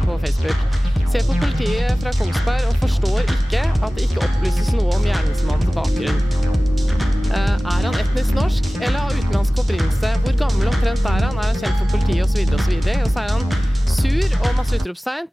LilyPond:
<<
  \new Staff \with { instrumentName = "Synth bell" } { \time 4/4 \key f \minor \tempo 4 = 129 r1 | r1 | r4 aes''4 r2 | r1 |
r1 | r1 | r4 aes''4 r2 | r1 | }
  \new Staff \with { instrumentName = "Analog synth pad" } { \time 4/4 \key f \minor << { r1 | <f' c''>1~ | <f' c''>1~ | <f' c''>1~ |
<f' c''>1 | <g bes'>1~ | <g bes'>1~ | <g bes'>1 | } \\ { r1 | <aes ees'>1~ | <aes ees'>1~ | <aes ees'>1~ |
<aes ees'>1~ | <aes ees'>1~ | <aes ees'>1~ | <aes ees'>1 | } >> }
  \new Staff \with { instrumentName = "Acid bass" } { \clef bass \time 4/4 \key f \minor f,,16 f,16 r16 ees,16 f,16 bes,16 f,16 f16 f,8 bes,16 f16 f,16 ees16 f16 f16 | f,16 r16 f,16 f,16 f,,16 f,16 r16 ees,16 f,16 bes,16 f,16 f16 f,16 r16 f,16 f,16 | f,,16 f,16 r16 ees,16 f,16 bes,16 f,16 f16 f,16 r16 f,16 f,16 f,,16 f,16 r16 ees,16 | f,16 bes,16 f,16 f16 f,16 r16 f,16 f,16 f,,16 f,16 r16 ees,16 f,16 bes,16 f,16 f16 |
f,16 r16 f,16 f,16 f,,16 f,16 r16 ees,16 f,16 bes,16 f,16 f16 f,16 r16 f,16 f,16 | f,,16 f,16 r16 ees,16 f,16 bes,16 f,16 f16 f,16 r16 f,16 f,16 f,,16 f,16 r16 ees,16 | f,16 bes,16 f,16 f16 f,16 r16 f,16 f,16 f,,16 f,16 r16 ees,16 f,16 bes,16 f,16 f16 | f,16 r16 f,16 f,16 f,,16 f,16 r16 ees,16 f,16 bes,16 f,16 f16 f,16 r16 f,16 f,16 | }
  \new Staff \with { instrumentName = "Sub bass" } { \clef bass \time 4/4 \key f \minor f,,8 f,,16 r8 f,,8. r16 f,,8. f,,8. f,,16~ | f,,8 f,,16 r8 f,,8. r16 f,,8. ees,,8. f,,16~ | f,,8 f,,16 r8 f,,8. r16 f,,8. ees,,8. f,,16~ | f,,8 f,,16 r8 f,,8. r16 f,,8. ees,,8. f,,16~ |
f,,8 f,,16 r8 f,,8. r16 f,,16 r8 f,,8. ees,,16 | r8 f,,16 r8 f,,8. r16 f,,8. ees,,8. f,,16~ | f,,8 f,,16 r8 f,,8. r16 f,,8. ees,,8. f,,16~ | f,,8 f,,16 r8 f,,8. r16 f,,8. ees,,8. f,,16 | }
  \new DrumStaff \with { instrumentName = "Drums" } \drummode { \time 4/4 bd8 hho8 <hc bd>8 <hc hho>8 bd8 hho8 <hc bd>8 hho8 | <hh bd>16 hh16 hho16 hh16 <hc hh bd>16 hh16 hho16 hh16 <hh bd>16 hh16 hho16 <hc hh>16 <hc hh bd>16 hh16 hho16 hh16 | <hh bd>16 hh16 hho16 hh16 <hc hh bd>16 hh16 hho16 hh16 <hh bd>16 hh16 hho16 hh16 <hc hh bd>16 hh16 hho16 hh16 | <hh bd>16 hh16 hho16 hh16 <hc hh bd>16 hh16 hho16 hh16 <hh bd>16 hh16 hho16 <hc hh>16 <hc hh bd>16 hh16 hho16 hh16 |
<hh bd>16 hh16 hho16 hh16 <hc hh bd>16 hh16 hho16 hh16 <hh bd>16 hh16 hho16 hh16 <hc hh bd>16 hh16 hho16 hh16 | <hh bd>16 hh16 hho16 hh16 <hc hh bd>16 hh16 hho16 hh16 <hh bd>16 hh16 hho16 <hc hh>16 <hc hh bd>16 hh16 hho16 hh16 | <hh bd>16 hh16 hho16 hh16 <hc hh bd>16 hh16 hho16 hh16 <hh bd>16 hh16 hho16 hh16 <hc hh bd>16 hh16 hho16 hh16 | <hh bd>16 hh16 hho16 hh16 <hc hh bd>16 hh16 hho16 hh16 <hh bd>16 hh16 hho16 <hc hh>16 <hc hh bd>16 hh16 hho16 hh16 | }
>>